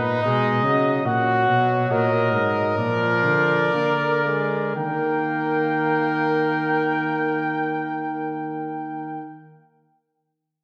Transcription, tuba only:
0.00 0.24 A#2 medium
0.24 0.63 B2 medium
0.64 1.04 C#3 medium
1.05 1.49 A#2 medium
1.47 1.90 B2 medium
1.90 2.35 A#2 medium
2.33 2.77 G#2 medium
2.78 3.26 A#2 medium
3.25 3.74 D3 medium
3.75 4.75 D3 medium
4.76 9.31 D#3 medium

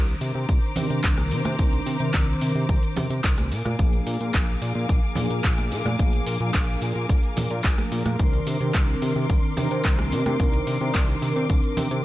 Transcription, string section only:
0.00 3.48 C5 medium
0.00 3.48 A#5 medium
0.00 3.48 D6 medium
3.52 12.05 A#4 medium
3.52 8.16 F5 medium
3.52 8.16 G#5 medium
3.52 8.16 D6 medium
8.19 12.05 C6 medium
8.19 12.05 D6 medium

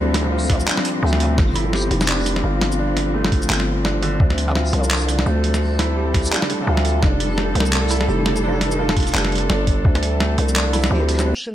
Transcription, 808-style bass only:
0.00 0.66 D2 medium
1.03 1.37 D2 loud
1.38 1.90 G1 loud
1.91 2.43 F1 loud
2.44 3.48 G1 loud
3.50 4.19 G1 loud
4.20 4.72 D2 medium
4.73 5.25 C2 loud
5.26 6.31 D2 loud
6.67 7.01 D2 medium
7.03 7.54 F1 loud
7.55 8.07 C2 loud
8.08 9.13 F1 medium
9.14 9.48 F1 loud
9.50 9.84 G1 loud
9.85 10.37 D2 loud
10.38 10.90 C2 loud
10.91 11.35 D2 loud

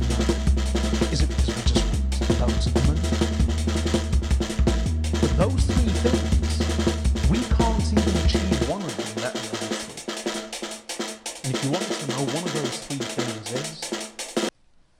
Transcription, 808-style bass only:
0.00 0.45 C2 medium
0.47 1.37 C2 medium
1.75 1.91 G1 medium
1.93 2.29 C2 medium
2.30 2.65 D2 medium
2.66 2.83 D2 medium
2.84 3.38 D#2 loud
3.40 4.30 D#2 medium
4.68 4.84 A#1 loud
4.86 5.39 D#2 medium
5.41 5.76 F#2 loud
5.77 6.31 D#2 loud
6.32 7.22 D#2 medium
7.60 7.77 A#1 loud
7.78 8.53 D#2 medium
8.52 8.68 C#2 medium

